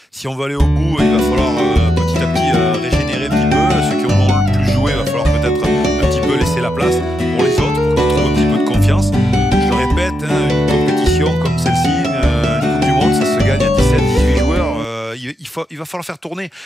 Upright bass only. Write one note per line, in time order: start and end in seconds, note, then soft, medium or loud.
0.60 0.90 D2 medium
0.98 1.32 C#2 medium
1.37 1.70 D2 medium
1.76 2.66 E2 medium
2.92 3.82 D2 medium
4.08 4.98 G1 medium
5.25 5.55 D2 medium
5.64 5.97 C#2 medium
6.02 6.36 D2 medium
6.41 7.31 E2 medium
7.58 8.47 D2 medium
8.74 9.04 G1 medium
9.13 9.46 B1 medium
9.52 9.85 C#2 medium
9.90 10.80 D2 medium
11.07 11.96 E2 medium
12.23 13.12 D2 medium
13.39 13.69 G1 medium
13.78 14.11 B1 medium
14.17 14.50 C#2 medium
14.55 14.85 D2 medium